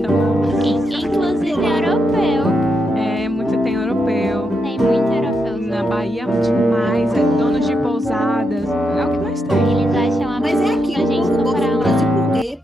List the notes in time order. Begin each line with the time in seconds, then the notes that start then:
0.07 G2 D3 F3 A#3 D4 G4
0.52 G2 F3 A#3 D4 G4
0.97 F2
1.11 F3 A#3 D4 G4
1.54 F2 F3 A#3 D4 G4
1.83 F3 A#3 D4 G4
2.13 F3 A#3 D4 G4
2.43 A2 E3 G3 C4 E4 A4
2.87 A2 G3 C4 E4 A4
3.32 C3
3.45 G3 C4 E4 A4
3.89 G2 G3 C4 E4 A4
4.20 G3 C4 E4 A4
4.50 G3 C4 E4 A4
4.78 C3 G3 A#3 E4 A#4
5.23 C3 A#3 E4 A#4
5.67 A#2
5.82 A#3 E4 A#4
6.25 A#2 G3 A#3 E4 A#4
6.54 G3 A#3 E4 A#4
6.84 G3 A#3 E4 A#4
7.13 F2 F3 C4 D4 A4
7.58 F2 C4 D4 A4
8.03 A2
8.16 C4 D4 A4
8.61 E2 F3 C4 D4 A4
8.91 F3 C4 D4 A4
9.20 F3 C4 D4 A4
9.49 G2 D3 F3 A#3 D4 G4
9.93 G2 F3 A#3 D4 G4
10.38 F2
10.52 F3 A#3 D4 G4
10.96 F2 F3 A#3 D4 G4
11.24 F3 A#3 D4 G4
11.54 F3 A#3 D4 G4
11.84 A2 E3 G3 C4 E4 A4
12.28 A2 G3 C4 E4 A4